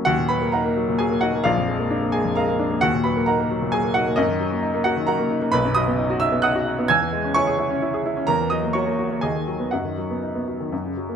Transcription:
<<
  \new Staff \with { instrumentName = "Grand piano" } { \time 3/4 \key ees \minor \tempo 4 = 131 <ges' ges''>8 <ces'' ces'''>8 <bes' ges'' bes''>4 <aes' aes''>8 <ges' ges''>8 | <f' d'' f''>4. <aes' aes''>8 <bes' f'' bes''>4 | <ges' ges''>8 <ces'' ces'''>8 <bes' ges'' bes''>4 <aes' aes''>8 <ges' ges''>8 | <ees' bes' ees''>4. <ges' ges''>8 <bes' ges'' bes''>4 |
\key b \major <b' b''>8 <dis'' b'' dis'''>4 <e'' e'''>8 <fis'' dis''' fis'''>4 | <gis'' e''' gis'''>4 <cis'' gis'' cis'''>2 | <ais' ais''>8 <dis'' dis'''>8 <cis'' ais'' cis'''>4 <gis' dis'' gis''>4 | <fis' dis'' fis''>2~ <fis' dis'' fis''>8 r8 | }
  \new Staff \with { instrumentName = "Grand piano" } { \time 3/4 \key ees \minor ees,16 bes,16 ges16 bes16 ees'16 bes16 ges16 bes,16 ges16 bes16 ees'16 bes16 | bes,,16 f,16 aes16 bes16 d'16 bes16 aes16 f,16 aes16 bes16 d'16 bes16 | ees,16 bes,16 ges16 bes16 ees'16 bes16 ges16 bes,16 ges16 bes16 ees'16 bes16 | ges,16 ees16 ges16 bes16 ees'16 bes16 ges16 ees16 ges16 bes16 ees'16 bes16 |
\key b \major b,,16 fis,16 fis16 b16 dis'16 fis'16 dis'16 b16 dis'16 fis'16 dis'16 b16 | e,16 e16 gis16 cis'16 e'16 gis'16 e'16 cis'16 e'16 gis'16 e'16 cis'16 | e,16 e16 fis16 ais16 fis'16 ais16 fis'16 ais16 dis,16 dis16 fis16 b16 | fis,16 dis16 fis16 b16 dis'16 b16 fis16 dis16 fis,16 cis16 fis16 ais16 | }
>>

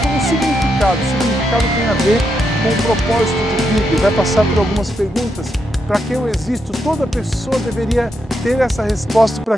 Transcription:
<<
  \new Staff \with { instrumentName = "Lead electric guitar" } { \time 4/4 \key f \major \tempo 4 = 152 g''8 e''8 g''4 r8 c''4 e''8 | f''8 d''8 c''4 d''2 | a'2.~ a'8 r8 | r1 |
r1 | r1 | }
  \new Staff \with { instrumentName = "Distorted electric guitar" } { \clef bass \time 4/4 \key f \major <c g c'>8 <c g c'>8 <c g c'>8 <c g c'>8 <c g c'>8 <c g c'>8 <c g c'>8 <c g c'>8 | <d, a, d>8 <d, a, d>8 <d, a, d>8 <d, a, d>8 <d, a, d>8 <d, a, d>8 <d, a, d>8 <f, c f>8 | <f, c f>8 <f, c f>8 <f, c f>8 <f, c f>8 <f, c f>8 <f, c f>8 <f, c f>8 <f, c f>8 | r1 |
r1 | r1 | }
  \new Staff \with { instrumentName = "Distorted electric guitar" } { \clef bass \time 4/4 \key f \major <c g c'>1 | <d, a, d>2.~ <d, a, d>8 <f, c f>8~ | <f, c f>2.~ <f, c f>8 r8 | r1 |
r1 | r1 | }
  \new Staff \with { instrumentName = "Overdriven electric guitar" } { \clef bass \time 4/4 \key f \major <c g c'>8 <c g c'>8 <c g c'>8 <c g c'>8 <c g c'>8 <c g c'>8 <c g c'>8 <c g c'>8 | <d, a, d>8 <d, a, d>8 <d, a, d>8 <d, a, d>8 <d, a, d>8 <d, a, d>8 <d, a, d>8 <f, c f>8 | <f, c f>8 <f, c f>8 <f, c f>8 <f, c f>8 <f, c f>8 <f, c f>8 <f, c f>8 <f, c f>8 | r1 |
r1 | r1 | }
  \new Staff \with { instrumentName = "Fingered electric bass" } { \clef bass \time 4/4 \key f \major c,8 c,8 c,8 c,8 c,8 c,8 c,8 c,8 | d,,8 d,,8 d,,8 d,,8 a,,4 g,,8 f,,8 | f,,8 f,,8 f,,8 f,,8 f,,8 f,,8 f,,8 e,,8 | d,,8 d,,8 d,,8 d,,8 d,,4 d,4 |
d,,8 d,,8 d,,4 a,,8 a,,8 bes,,8 des,8 | d,,8 d,,8 d,,8 d,,8 d,,4 d,4 | }
  \new DrumStaff \with { instrumentName = "Drums" } \drummode { \time 4/4 <cymc bd>4 <cymc sn>8 bd8 <cymc bd>4 <cymc sn>4 | <cymc bd>4 <cymc sn>8 bd8 <cymc bd>8. sn16 <cymc sn>8 bd16 sn16 | cymc4 <cymc sn>8 bd8 <bd sn>4 toml8 tomfh8 | <hh bd>16 sn16 hh8 <hh sn>8 hh16 sn16 <hh bd>8 <hh bd>8 <hh sn>8 hh8 |
<hh bd>8 hh8 <hh sn>8 hh8 <hh bd>8 <hh bd>8 <hh sn>8 hh8 | <hh bd>8 hh8 <hh sn>8 hh8 <hh bd>8 <hh bd>8 <hh sn>8 hh8 | }
>>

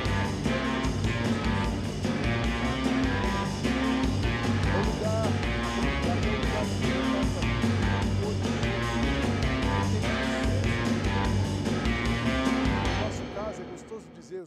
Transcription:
<<
  \new Staff \with { instrumentName = "Overdriven electric guitar" } { \clef bass \time 4/4 \key c \major \tempo 4 = 150 g,8 g,8 c4 g,8 bes,8 g,8 g,8 | g,8 g,8 g,8 bes,8 bes,8 c4 g,8 | g,8 g,8 c4 g,8 bes,8 g,8 g,8 | g,8 g,8 g,8 bes,4 cis8 g,8 c8 |
g,8 g,8 c4 g,8 bes,8 g,8 g,8 | g,8 g,8 g,8 bes,4 cis8 g,8 c8 | g,8 g,8 c4 g,8 bes,8 g,8 g,8 | g,8 g,8 g,8 bes,8 bes,8 c4 g,8 |
<g, d g>8 r2. r8 | }
  \new Staff \with { instrumentName = "Picked electric bass" } { \clef bass \time 4/4 \key c \major g,,8 g,,8 c,4 g,,8 bes,,8 g,,8 g,,8 | g,,8 g,,8 g,,8 bes,,8 bes,,8 c,4 g,,8 | g,,8 g,,8 c,4 g,,8 bes,,8 g,,8 g,,8 | g,,8 g,,8 g,,8 bes,,4 cis,8 g,,8 c,8 |
g,,8 g,,8 c,4 g,,8 bes,,8 g,,8 g,,8 | g,,8 g,,8 g,,8 bes,,4 cis,8 g,,8 c,8 | g,,8 g,,8 c,4 g,,8 bes,,8 g,,8 g,,8 | g,,8 g,,8 g,,8 bes,,8 bes,,8 c,4 g,,8 |
g,,8 r2. r8 | }
  \new DrumStaff \with { instrumentName = "Drums" } \drummode { \time 4/4 <hh bd>8 hh8 <hh sn>8 hh8 <hh bd>8 <hh bd>8 <hh sn>8 <hh bd>8 | <hh bd>8 hh8 <hh sn>8 <hh bd>8 <hh bd>8 hh8 <hh sn>8 <hh bd>8 | <hh bd>8 hh8 <hh sn>8 hh8 <hh bd>8 <hh bd>8 <hh sn>8 <hh bd>8 | <hh bd>8 hh8 <hh sn>8 <hh bd>8 hh8 <hh bd>8 <hh sn>8 <hh bd>8 |
<hh bd>8 hh8 <hh sn>8 hh8 <hh bd>8 <hh bd>8 <hh sn>8 <hh bd>8 | <hh bd>8 hh8 <hh sn>8 <hh bd>8 hh8 <hh bd sn>8 <hh sn>8 <hh bd>8 | <hh bd>8 hh8 <hh sn>8 hh8 <hh bd>8 <hh bd sn>8 <hh sn>8 <hh bd>8 | <hh bd>8 hh8 <hh sn>8 <hh bd>8 <hh bd>8 hh8 <hh sn>8 <hh bd>8 |
<cymc bd>4 r4 r4 r4 | }
>>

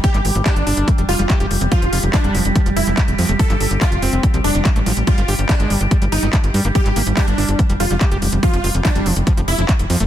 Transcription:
<<
  \new Staff \with { instrumentName = "Supersaw synth" } { \time 4/4 \key f \dorian \tempo 4 = 143 g'8 r8 d'8 r4 f'8 r4 | f'8 r8 d'8 r4 e'8 r4 | a'8 r8 f'8 r4 d'8 r4 | f'8 r8 d'8 r4 ees'8 r4 |
g'8 r8 d'8 r4 f'8 r4 | f'8 r8 d'8 r4 e'8 r4 | }
  \new Staff \with { instrumentName = "Synth drone" } { \time 4/4 \key f \dorian <g g'>1~ | <g g'>1~ | <g g'>1~ | <g g'>1~ |
<g g'>1~ | <g g'>1 | }
  \new Staff \with { instrumentName = "Acid bass" } { \clef bass \time 4/4 \key f \dorian g16 g16 r8 g'16 r16 d'8 g16 g16 g16 g16 g'16 g'16 r8 | f16 f16 f'16 r16 f16 g16 f16 r16 f16 f16 r16 f16 r8 f16 a16 | f16 f16 r8 f'16 r16 c'8 f16 f16 r8 g16 a16 f16 r16 | g16 g16 g'16 r16 g16 aes16 g16 r16 g16 g16 r16 g16 r8 g16 bes16 |
g16 g16 bes16 r16 g'16 r16 d'8 g16 g16 g16 g16 g'16 g'16 r8 | f16 f16 f'16 r16 f16 g16 f16 r16 f16 f16 r16 f16 r8 f16 a16 | }
  \new Staff \with { instrumentName = "Analog synth bass" } { \clef bass \time 4/4 \key f \dorian r16 aes,,16 aes,,16 aes,,16 r16 g,,16 g,,16 g,,16 r16 f,,16 f,,16 f,,16 r16 f,,16 f,,16 f,,16 | r16 f,,16 f,,16 f,,16 r16 f,,16 f,,16 f,,16 r16 f,,16 f,,16 f,,16 r16 f,,16 f,16 f,,16 | r16 g,,16 g,,16 g,,16 r16 f,,16 f,,16 f,,16 r16 c,16 f,,16 f,,16 r16 a,,16 a,,16 a,,16 | r16 g,,16 g,,16 g,,16 r16 g,,16 g,,16 g,,16 r16 g,,16 g,,16 g,,16 r16 g,,16 g,16 g,,16 |
r16 aes,,16 aes,,16 aes,,16 r16 g,,16 g,,16 g,,16 r16 f,,16 f,,16 f,,16 r16 f,,16 f,,16 f,,16 | r16 f,,16 f,,16 f,,16 r16 f,,16 f,,16 f,,16 r16 f,,16 f,,16 f,,16 r16 f,,16 f,16 f,,16 | }
  \new DrumStaff \with { instrumentName = "Drums" } \drummode { \time 4/4 <hh bd>16 <hc hh>16 hho16 hh16 <hc hh bd>16 hh16 hho16 hh16 <hh bd>16 hh16 hho16 hh16 <hc hh bd>16 hh16 hho16 hh16 | <hh bd>16 hh16 hho16 hh16 <hc hh bd>16 hh16 hho16 hh16 <hh bd>16 hh16 hho16 hh16 <hc hh bd>16 hh16 hho16 hh16 | <hh bd>16 <hc hh>16 hho16 hh16 <hc hh bd>16 hh16 hho16 hh16 <hh bd>16 hh16 hho16 hh16 <hc hh bd>16 hh16 hho16 hh16 | <hh bd>16 hh16 hho16 hh16 <hc hh bd>16 hh16 hho16 hh16 <hh bd>16 hh16 hho16 hh16 <hc hh bd>16 hh16 hho16 hh16 |
<hh bd>16 <hc hh>16 hho16 hh16 <hc hh bd>16 hh16 hho16 hh16 <hh bd>16 hh16 hho16 hh16 <hc hh bd>16 hh16 hho16 hh16 | <hh bd>16 hh16 hho16 hh16 <hc hh bd>16 hh16 hho16 hh16 <hh bd>16 hh16 hho16 hh16 <hc hh bd>16 hh16 hho16 hh16 | }
>>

